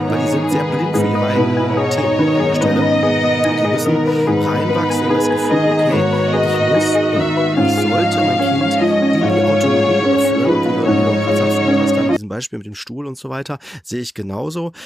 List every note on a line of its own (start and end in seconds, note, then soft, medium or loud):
0.00 0.90 G#2 soft
0.00 0.35 D#3 soft
0.00 0.70 B3 medium
0.00 0.93 B3 soft
0.00 0.94 D#4 soft
0.00 0.97 G#4 soft
0.00 0.93 A#5 soft
0.06 0.77 D#4 soft
0.06 0.89 G#4 medium
0.06 0.47 C#5 medium
0.51 0.94 D#3 soft
0.51 0.92 B4 soft
0.93 2.57 G#2 medium
0.93 4.23 B3 soft
0.93 1.39 D#4 medium
0.93 1.07 G#4 medium
0.93 1.77 B4 medium
0.93 4.23 D#5 soft
0.93 4.23 A#5 soft
1.15 1.28 D#5 medium
1.36 2.03 B2 soft
1.36 1.79 E4 medium
1.36 1.48 B4 medium
1.57 1.69 G#5 medium
1.77 2.63 D#4 medium
1.77 2.45 D#4 soft
1.77 1.90 G#4 medium
1.77 2.61 C#5 medium
1.98 2.10 G#5 medium
2.19 2.86 D#3 soft
2.19 2.32 B4 medium
2.40 2.53 G#4 medium
2.61 4.23 G#2 soft
2.61 3.03 C#4 medium
2.61 2.73 B4 medium
2.61 3.85 D#5 medium
2.82 2.94 B4 medium
3.02 4.26 B3 medium
3.02 3.69 B3 soft
3.02 3.15 G#4 medium
3.24 3.36 D#5 medium
3.45 4.11 D#4 soft
3.45 3.57 G#5 medium
3.65 3.77 G#4 medium
3.84 4.52 D#3 soft
3.84 4.26 A#4 medium
3.84 3.98 D#5 medium
4.07 4.19 B4 medium
4.27 5.89 G#2 soft
4.27 7.53 D#3 soft
4.27 7.53 B3 soft
4.27 5.11 D#4 medium
4.27 4.39 G#4 medium
4.27 5.51 B4 medium
4.27 7.53 A#5 soft
4.48 4.60 D#5 medium
4.69 5.35 B3 soft
4.69 4.81 B4 medium
4.90 5.02 G#5 medium
5.10 5.76 D#4 soft
5.10 5.94 G#4 medium
5.10 5.22 G#4 medium
5.31 5.43 G#5 medium
5.51 6.17 D#3 soft
5.51 5.63 B4 medium
5.51 5.92 D#5 medium
5.71 5.84 G#4 medium
5.91 7.53 G#2 soft
5.91 7.57 F#4 medium
5.91 6.05 B4 medium
5.91 6.33 C#5 medium
6.13 6.25 B4 medium
6.33 6.99 B3 soft
6.33 6.46 G#4 medium
6.33 7.16 D#5 medium
6.54 6.67 D#5 medium
6.74 7.41 D#4 soft
6.74 6.87 G#5 medium
6.95 7.08 G#4 medium
7.16 7.57 D#3 soft
7.16 7.28 D#5 medium
7.16 7.58 E5 medium
7.37 7.49 B4 medium
7.56 9.18 G#2 medium
7.56 10.84 G#3 soft
7.56 10.84 C#4 soft
7.56 7.69 C#4 medium
7.56 8.01 F4 medium
7.56 10.84 C#5 soft
7.56 8.78 F5 medium
7.78 7.90 G#4 medium
7.98 8.64 F3 soft
7.98 8.41 D#4 medium
7.98 8.10 F4 medium
8.18 8.31 C#5 medium
8.39 9.21 C#4 medium
8.39 8.52 C#4 medium
8.39 9.06 C#4 soft
8.61 8.73 C#5 medium
8.81 9.47 F3 soft
8.81 8.93 F4 medium
8.81 9.22 D#5 medium
9.02 9.14 C#4 medium
9.21 10.83 G#2 soft
9.21 10.06 F4 medium
9.21 9.35 F4 medium
9.21 10.46 C#5 medium
9.43 9.55 F4 medium
9.63 10.29 G#3 soft
9.63 9.76 C#4 medium
9.84 9.96 G#4 medium
10.04 10.70 C#4 soft
10.04 10.46 C#4 medium
10.04 10.17 C#5 medium
10.25 10.37 C#4 medium
10.45 11.12 F3 soft
10.45 12.16 D#4 medium
10.45 10.58 G#4 medium
10.45 10.87 B4 medium
10.66 10.78 F4 medium
10.85 12.16 G#2 medium
10.85 12.16 G#3 medium
10.85 12.16 C#4 medium
10.85 10.98 C#4 medium
10.85 12.16 C#5 soft
10.85 12.07 C#5 medium
11.07 11.19 G#4 medium
11.27 11.93 G#3 soft
11.27 11.39 F4 medium
11.47 11.60 C#5 medium
11.68 11.80 C#4 medium
11.68 12.16 C#4 soft
11.89 12.01 C#5 medium
12.09 12.16 F3 soft
12.09 12.16 F4 medium
12.09 12.16 D#5 medium